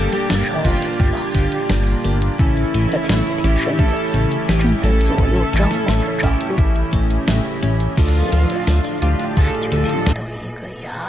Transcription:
Already playing: analog synth pad A#2 D3 G3 D4 G4, clean electric guitar G3, analog polysynth A#3 D4 G4, supersaw synth A4
0.13 supersaw synth G4, snare, closed hi-hat
0.30 analog synth bass G1, clean electric guitar A#3, snare, closed hi-hat
0.48 closed hi-hat
0.65 analog synth bass G1, analog polysynth A#3 D4 F4, supersaw synth F4, clean electric guitar G4, kick, closed hi-hat
0.82 closed hi-hat
1.00 analog synth bass G1, clean electric guitar G4, supersaw synth G4, kick, closed hi-hat
1.17 closed hi-hat
1.35 analog synth bass G1, clean electric guitar D3, kick, closed hi-hat
1.52 closed hi-hat
1.70 analog synth bass G1, clean electric guitar G3, snare, closed hi-hat
1.87 closed hi-hat
2.04 analog synth bass G1, clean electric guitar A#3, closed hi-hat
2.22 closed hi-hat
2.39 analog synth bass A1, analog synth pad A2 C#3 E3 C#4 E4, clean electric guitar C#3, analog polysynth C#4 E4 A4, supersaw synth E4, kick, closed hi-hat
2.57 closed hi-hat
2.74 analog synth bass A1, clean electric guitar E3, closed hi-hat
2.92 closed hi-hat
3.09 analog synth bass A1, clean electric guitar A3, snare, closed hi-hat
3.27 closed hi-hat
3.44 analog synth bass A1, analog polysynth C#4 E4 G4, clean electric guitar E4, closed hi-hat
3.62 closed hi-hat
3.79 analog synth bass A1, clean electric guitar E4, supersaw synth A4, kick, closed hi-hat
3.97 closed hi-hat
4.14 analog synth bass A1, clean electric guitar C#3, closed hi-hat
4.32 closed hi-hat
4.49 analog synth bass A1, clean electric guitar E3, supersaw synth G4, snare, closed hi-hat
4.66 closed hi-hat
4.84 analog synth bass A1, clean electric guitar A3, supersaw synth A4, closed hi-hat
5.01 closed hi-hat
5.18 analog synth bass A1, clean electric guitar C#3, analog polysynth C#4 E4 A4, kick, closed hi-hat
5.36 closed hi-hat
5.53 analog synth bass A1, clean electric guitar E3, closed hi-hat
5.71 snare, closed hi-hat
5.88 analog synth bass A1, clean electric guitar A3, snare, closed hi-hat
6.06 closed hi-hat
6.23 analog synth bass A1, analog polysynth C#4 E4 G4, clean electric guitar E4, kick, closed hi-hat
6.41 closed hi-hat
6.58 analog synth bass A1, clean electric guitar E4, kick, closed hi-hat
6.76 closed hi-hat
6.93 analog synth bass A1, clean electric guitar A3, kick, closed hi-hat
7.10 closed hi-hat
7.28 analog synth bass A1, clean electric guitar A3, snare, closed hi-hat
7.45 closed hi-hat
7.63 analog synth bass A1, clean electric guitar C#4, closed hi-hat
7.80 closed hi-hat
7.97 analog synth bass D2, analog synth pad A2 D3 F3 D4 F4, clean electric guitar D3, analog polysynth D4 F4 A4, supersaw synth F4, kick, closed hi-hat, crash
8.15 closed hi-hat
8.32 analog synth bass D2, clean electric guitar F3, closed hi-hat
8.50 closed hi-hat
8.67 analog synth bass D2, clean electric guitar A3, snare, closed hi-hat
8.85 closed hi-hat
9.02 analog synth bass D2, analog polysynth D4 F4 G4, clean electric guitar F4, closed hi-hat
9.20 closed hi-hat
9.37 analog synth bass D2, clean electric guitar F4, supersaw synth A4, kick, closed hi-hat
9.54 closed hi-hat
9.72 analog synth bass D2, clean electric guitar D3, supersaw synth A4, closed hi-hat
9.89 closed hi-hat
10.07 analog synth bass D2, clean electric guitar F3, snare, closed hi-hat

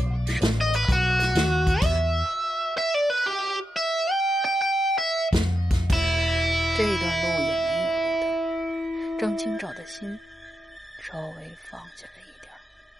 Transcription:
Already playing: fingered electric bass B1
0.27 snare, closed hi-hat
0.41 fingered electric bass A1, snare, closed hi-hat
0.61 overdriven electric guitar D#5
0.73 overdriven electric guitar B4, closed hi-hat
0.89 fingered electric bass B1, overdriven electric guitar F#4, kick, closed hi-hat
1.20 snare, closed hi-hat
1.35 fingered electric bass D#2, snare, closed hi-hat
1.67 kick, closed hi-hat
1.82 fingered electric bass E2, overdriven electric guitar E5, kick, closed hi-hat, crash
2.78 overdriven electric guitar E5
2.94 overdriven electric guitar D5
3.10 overdriven electric guitar B4
3.26 overdriven electric guitar G4
3.76 overdriven electric guitar E5
4.11 overdriven electric guitar G5
4.45 overdriven electric guitar G5
4.62 overdriven electric guitar G5
4.98 overdriven electric guitar E5
5.33 fingered electric bass F2, kick, snare, closed hi-hat
5.71 kick, snare, closed hi-hat
5.90 fingered electric bass E1, overdriven electric guitar E4, kick, crash

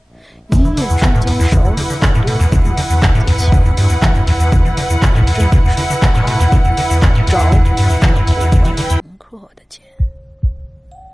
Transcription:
0.52 acid bass E2, string section E4, kick, shaker
0.65 acid bass E3, shaker
0.77 acid bass D3, string section B4 F#5, open hi-hat
0.90 acid bass E2, shaker
1.02 acid bass G2, kick, clap, shaker
1.15 acid bass A2, shaker
1.27 acid bass E2, open hi-hat
1.40 acid bass E2, shaker
1.52 acid bass E2, kick, shaker
1.65 acid bass E2, shaker
1.77 acid bass D3, open hi-hat
1.90 acid bass D3, shaker
2.02 acid bass G2, kick, clap, shaker
2.15 acid bass A2, shaker
2.27 acid bass B2, open hi-hat
2.40 acid bass E2, shaker
2.52 acid bass E2, kick, shaker
2.65 acid bass E2, shaker
2.77 acid bass D3, open hi-hat
2.90 acid bass E2, shaker
3.02 kick, clap, shaker
3.15 acid bass A2, shaker
3.27 acid bass E2, open hi-hat
3.40 acid bass E2, shaker
3.52 acid bass E2, kick, shaker
3.65 acid bass E2, shaker
3.77 acid bass G2, open hi-hat
3.89 acid bass E2, shaker
4.02 acid bass E3, kick, clap, shaker
4.15 acid bass F#2, shaker
4.27 acid bass E2, open hi-hat
4.40 acid bass E2, shaker
4.52 acid bass E2, kick, shaker
4.65 acid bass E3, shaker
4.77 acid bass D3, open hi-hat
4.90 acid bass E2, shaker
5.02 acid bass G2, kick, clap, shaker
5.15 acid bass A2, shaker
5.27 acid bass E2, open hi-hat
5.40 acid bass E2, shaker
5.52 acid bass E2, kick, shaker
5.65 acid bass E2, shaker
5.77 acid bass D3, open hi-hat
5.90 acid bass D3, shaker
6.02 acid bass G2, kick, clap, shaker
6.15 acid bass A2, shaker
6.27 acid bass B2, open hi-hat
6.40 acid bass E2, shaker
6.52 acid bass E2, kick, shaker
6.65 acid bass E2, shaker
6.77 acid bass D3, open hi-hat
6.90 acid bass E2, shaker
7.02 acid bass E2, kick, clap, shaker
7.15 acid bass A2, shaker
7.27 acid bass E2, open hi-hat
7.39 acid bass E2, shaker
7.52 kick, shaker
7.65 acid bass E2, shaker
7.77 acid bass G2, open hi-hat
7.90 acid bass E2, shaker
8.02 acid bass E3, kick, clap, shaker
8.15 acid bass F#2, shaker
8.27 acid bass E2, open hi-hat
8.40 acid bass E2, shaker
8.52 acid bass E2, kick, closed hi-hat, shaker
8.64 acid bass E3, closed hi-hat, shaker
8.77 acid bass D3, string section G5, open hi-hat
8.90 acid bass E2, closed hi-hat, shaker

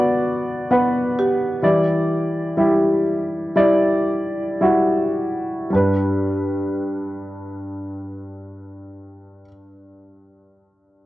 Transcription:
Already playing: grand piano D3 B3 F#4 B4 D5, marimba F#4
0.70 grand piano B3 B4 F#5
1.19 marimba G4
1.62 grand piano E3 G3 E4 D5
2.57 grand piano G3 E4 G4
3.56 grand piano G3 E4 D5
4.61 grand piano G3 E4 F#4
5.70 grand piano G2 G3 D4
5.75 marimba G4, grand piano B4

